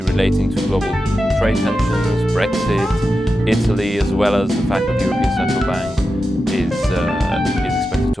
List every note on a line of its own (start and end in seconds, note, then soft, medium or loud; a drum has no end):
0.07 0.45 G1 medium
0.07 0.48 G3 loud
0.07 0.48 B3 loud
0.07 0.48 D4 medium
0.07 0.48 F#4 medium
0.07 0.48 A4 loud
0.07 kick loud
0.07 closed hi-hat medium
0.32 closed hi-hat medium
0.46 high conga medium
0.56 0.77 G3 medium
0.56 0.77 B3 medium
0.56 0.77 D4 medium
0.56 0.77 F#4 medium
0.56 0.77 B4 medium
0.56 muted fingered electric bass stroke soft
0.56 snare loud
0.56 closed hi-hat medium
0.69 0.78 G1 medium
0.80 0.87 F#4 soft
0.80 0.87 G4 medium
0.80 0.87 A4 soft
0.80 closed hi-hat medium
0.80 low conga medium
0.93 1.03 F#1 medium
0.93 1.04 A4 medium
1.04 1.15 G1 medium
1.04 1.26 G3 medium
1.04 1.26 B3 medium
1.04 1.26 D4 medium
1.04 1.26 F#4 medium
1.04 1.26 A4 medium
1.04 closed hi-hat medium
1.04 high conga medium
1.18 1.44 E5 loud
1.29 1.49 G1 medium
1.29 1.36 F#4 soft
1.29 1.36 A4 soft
1.29 kick medium
1.29 closed hi-hat medium
1.42 1.79 G3 medium
1.42 1.79 B3 medium
1.42 1.78 D4 medium
1.42 1.79 F#4 medium
1.42 1.78 A4 medium
1.42 1.69 D5 loud
1.42 high conga medium
1.54 1.64 G2 medium
1.54 snare medium
1.54 closed hi-hat medium
1.68 1.94 C5 medium
1.78 2.36 A#1 medium
1.78 2.40 F3 medium
1.78 2.40 A#3 medium
1.78 2.40 C4 medium
1.78 2.41 D4 medium
1.78 2.41 A4 medium
1.78 kick medium
1.78 open hi-hat medium
1.78 low conga medium
1.92 2.06 A#4 medium
1.92 snare soft
2.04 2.44 A4 loud
2.04 closed hi-hat medium
2.28 closed hi-hat medium
2.41 2.78 C5 medium
2.41 high conga medium
2.52 2.73 F3 medium
2.52 2.73 A#3 medium
2.52 2.73 C4 medium
2.52 2.73 D4 medium
2.52 2.73 A4 medium
2.52 muted fingered electric bass stroke soft
2.52 snare loud
2.52 closed hi-hat medium
2.66 2.75 A#1 medium
2.66 snare soft
2.77 2.84 D4 soft
2.77 3.48 A4 medium
2.77 2.84 A#4 soft
2.77 open hi-hat medium
2.77 low conga medium
2.90 2.99 A1 medium
2.90 kick medium
3.01 3.12 A#1 medium
3.01 3.22 F3 medium
3.01 3.22 A#3 medium
3.01 3.23 C4 medium
3.01 3.22 D4 medium
3.01 3.23 A4 medium
3.01 closed hi-hat medium
3.01 high conga medium
3.27 3.46 A#1 medium
3.27 kick medium
3.27 closed hi-hat medium
3.27 low conga medium
3.39 3.90 F3 medium
3.39 3.90 A#3 medium
3.39 3.90 C4 medium
3.39 3.90 D4 medium
3.39 3.90 A#4 medium
3.39 high conga soft
3.51 3.70 A#2 medium
3.51 snare medium
3.51 closed hi-hat medium
3.51 high conga medium
3.65 kick medium
3.65 high conga medium
3.76 open hi-hat medium
3.76 low conga medium
3.89 muted fingered electric bass stroke soft
3.89 low conga medium
4.00 4.38 C2 medium
4.00 4.41 E3 loud
4.00 4.42 B3 medium
4.00 4.41 C4 medium
4.00 4.42 D4 medium
4.00 4.42 G4 loud
4.00 kick loud
4.00 closed hi-hat medium
4.25 closed hi-hat medium
4.38 high conga medium
4.49 4.70 E3 medium
4.49 4.70 B3 medium
4.49 4.70 C4 medium
4.49 4.70 D4 medium
4.49 4.70 E4 medium
4.49 muted fingered electric bass stroke soft
4.49 snare loud
4.49 closed hi-hat medium
4.63 4.72 C2 medium
4.74 4.80 D4 soft
4.74 4.81 G4 soft
4.74 4.86 B4 medium
4.74 closed hi-hat medium
4.74 low conga medium
4.87 4.97 B1 medium
4.87 5.13 C5 medium
4.99 5.09 C2 medium
4.99 5.20 E3 medium
4.99 5.20 B3 medium
4.99 5.20 C4 medium
4.99 5.20 D4 medium
4.99 5.20 G4 medium
4.99 closed hi-hat medium
4.99 high conga medium
5.12 5.36 G5 medium
5.24 5.43 C2 medium
5.24 kick medium
5.24 closed hi-hat medium
5.36 5.87 E3 medium
5.36 5.87 B3 medium
5.36 5.87 C4 medium
5.36 5.87 D4 medium
5.36 5.87 G4 medium
5.36 5.63 F#5 medium
5.36 high conga medium
5.48 5.67 C3 medium
5.48 snare medium
5.48 closed hi-hat medium
5.61 5.86 E5 medium
5.61 kick medium
5.73 open hi-hat medium
5.73 low conga medium
5.86 muted fingered electric bass stroke soft
5.97 6.35 C2 medium
5.97 6.38 E3 medium
5.97 6.38 B3 medium
5.97 6.38 C4 loud
5.97 6.38 D4 medium
5.97 6.38 G4 loud
5.97 kick loud
5.97 closed hi-hat medium
6.23 closed hi-hat medium
6.36 high conga medium
6.46 6.67 E3 medium
6.46 6.67 B3 medium
6.46 6.67 C4 medium
6.46 6.67 D4 medium
6.46 6.67 F#4 medium
6.46 muted fingered electric bass stroke soft
6.46 snare loud
6.46 closed hi-hat medium
6.60 6.69 C2 medium
6.71 6.77 D4 soft
6.71 6.77 F#4 soft
6.71 6.83 C5 medium
6.71 snare soft
6.71 open hi-hat medium
6.71 low conga medium
6.83 6.93 B1 medium
6.83 7.10 D5 medium
6.83 kick medium
6.95 7.06 C2 medium
6.95 7.16 E3 medium
6.95 7.16 B3 medium
6.95 7.16 C4 medium
6.95 7.16 D4 medium
6.95 7.16 G4 medium
6.95 closed hi-hat medium
6.95 high conga medium
7.08 7.31 A5 loud
7.20 7.39 C2 medium
7.20 kick medium
7.20 closed hi-hat medium
7.32 7.84 E3 medium
7.32 7.84 B3 medium
7.32 7.84 C4 medium
7.32 7.84 D4 medium
7.32 7.84 A4 medium
7.32 7.58 G5 medium
7.32 high conga medium
7.45 7.64 C3 medium
7.45 snare medium
7.45 closed hi-hat medium
7.56 7.82 F#5 medium
7.56 kick medium
7.69 open hi-hat medium
7.69 low conga medium
7.83 muted fingered electric bass stroke soft
7.94 8.13 G1 medium
7.94 8.13 A3 medium
7.94 8.13 B3 medium
7.94 8.13 D4 loud
7.94 8.13 F#4 loud
7.94 8.13 G4 loud
7.94 kick loud
7.94 closed hi-hat medium